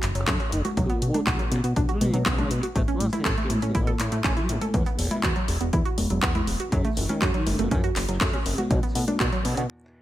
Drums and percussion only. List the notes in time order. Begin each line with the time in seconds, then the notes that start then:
0.03 clap, closed hi-hat
0.15 closed hi-hat
0.28 kick, clap, closed hi-hat
0.40 closed hi-hat
0.52 closed hi-hat
0.65 closed hi-hat, high conga
0.77 kick, closed hi-hat
0.90 closed hi-hat
1.02 closed hi-hat
1.14 closed hi-hat, high conga
1.27 kick, clap, closed hi-hat
1.39 closed hi-hat
1.52 closed hi-hat
1.64 closed hi-hat
1.76 kick, closed hi-hat
1.89 closed hi-hat
2.01 closed hi-hat, high conga
2.14 closed hi-hat
2.26 kick, clap, closed hi-hat
2.38 closed hi-hat, high conga
2.51 closed hi-hat
2.63 closed hi-hat
2.76 kick, closed hi-hat
2.88 closed hi-hat
3.00 closed hi-hat
3.13 closed hi-hat, high conga
3.25 kick, clap, closed hi-hat
3.38 closed hi-hat
3.50 closed hi-hat, high conga
3.62 closed hi-hat
3.75 kick, closed hi-hat
3.87 closed hi-hat
4.00 clap, closed hi-hat
4.12 closed hi-hat
4.24 kick, clap, closed hi-hat
4.37 closed hi-hat
4.49 closed hi-hat
4.61 closed hi-hat, high conga
4.74 kick, closed hi-hat
4.86 closed hi-hat
4.99 open hi-hat
5.11 closed hi-hat, high conga
5.23 kick, clap, closed hi-hat
5.36 closed hi-hat
5.48 open hi-hat
5.61 closed hi-hat
5.73 kick, closed hi-hat
5.85 closed hi-hat
5.98 open hi-hat, high conga
6.10 closed hi-hat
6.23 kick, clap, closed hi-hat
6.35 closed hi-hat, high conga
6.47 open hi-hat
6.60 closed hi-hat
6.72 kick, closed hi-hat
6.85 closed hi-hat
6.97 open hi-hat
7.09 closed hi-hat, high conga
7.22 kick, clap, closed hi-hat
7.34 closed hi-hat
7.47 open hi-hat, high conga
7.59 closed hi-hat
7.71 kick, closed hi-hat
7.84 closed hi-hat
7.96 clap, open hi-hat
8.09 closed hi-hat
8.21 kick, clap, closed hi-hat
8.33 closed hi-hat
8.46 open hi-hat
8.58 closed hi-hat, high conga
8.71 kick, closed hi-hat
8.83 closed hi-hat
8.95 open hi-hat
9.08 closed hi-hat, high conga
9.20 kick, clap, closed hi-hat
9.33 closed hi-hat
9.45 open hi-hat
9.57 closed hi-hat